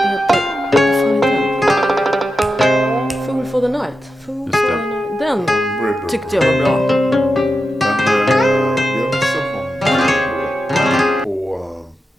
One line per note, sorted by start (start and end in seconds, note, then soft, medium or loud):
0.00 0.26 G4 medium
0.00 0.32 F5 loud
0.00 1.22 G5 loud
0.29 0.58 F4 medium
0.29 1.77 F5 loud
0.58 0.72 C#4 medium
0.72 2.60 C#3 medium
0.72 1.19 C#4 medium
0.77 1.28 C#5 medium
1.22 1.65 C4 medium
1.22 2.62 C5 medium
1.62 1.76 G#4 medium
1.68 1.75 G3 medium
1.68 3.74 G4 medium
1.77 1.82 G3 soft
1.83 1.88 G3 medium
1.90 1.96 G3 soft
1.97 2.05 G3 medium
2.06 2.12 G3 soft
2.13 2.20 G3 medium
2.21 2.28 G3 soft
2.39 2.60 G#3 medium
2.59 5.47 C3 soft
2.59 3.07 G#3 medium
2.59 4.34 C5 medium
3.07 4.03 C4 medium
4.53 5.47 G#4 medium
5.48 7.45 G#4 medium
6.41 8.26 C3 soft
6.41 7.98 C5 medium
6.65 8.53 G3 soft
6.89 8.76 C4 soft
7.12 8.98 C#4 soft
7.36 9.20 G4 soft
7.81 8.12 G4 medium
7.99 8.30 C5 medium
8.06 9.87 G#4 medium
8.27 10.95 C3 medium
8.27 8.77 C5 medium
8.77 9.28 C5 medium
9.12 9.86 F5 medium
9.22 9.94 C#5 medium
9.81 9.97 G3 soft
9.81 10.04 G#3 soft
9.86 10.14 C4 soft
9.86 11.24 F5 medium
9.91 10.11 C#4 soft
9.91 10.90 F4 soft
9.98 10.85 G4 medium
9.98 10.82 G#4 medium
10.05 10.75 C5 medium
10.05 10.82 C#5 medium
10.69 10.88 C#3 soft
10.69 11.00 F3 soft
10.76 10.92 G3 soft
10.76 11.00 G#3 soft
10.76 11.24 C5 medium
10.82 11.24 C4 soft
10.82 11.24 C#4 soft
10.91 11.24 F4 medium
10.91 11.24 G4 medium
10.99 11.24 G#4 medium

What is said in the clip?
heter, vad fan heter den? Fool for the night. Fool Just for det. the night. Den br- br- tyckte jag var bra. Men eh, vi har missat någon eh, låt eh, på...